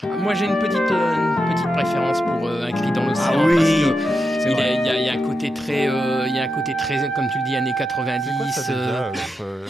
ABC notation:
X:1
M:3/4
L:1/8
Q:"Swing" 1/4=124
K:Eb
V:1 name="Trumpet"
G2 d c B2 | =A F4 z | A2 d c d2 | e4- e z |
g6- | g6 |]
V:2 name="Nylon-string guitar"
[E,B,EG]2 [E,B,EG] [B,EG] [E,B,EG] [B,EG] | [F,,C,F,=A,CF]2 [F,A,CF] [F,A,CF] [F,A,CF]2 | [B,,F,A,DF]2 [F,A,DF]2 [F,A,DF] [A,DF] | [E,B,EG]2 [E,B,EG] [B,EG] [E,B,EG]2 |
[E,B,EG]6- | [E,B,EG]6 |]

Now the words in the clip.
Ah, Moi, j'ai une petite, euh, une petite préférence pour euh, Un cri dans l'océan Ah oui. parce que il, est- il y, a, il y a un côté très, euh, il y a un côté très, comme tu le dis, années 90. C'est quoi ça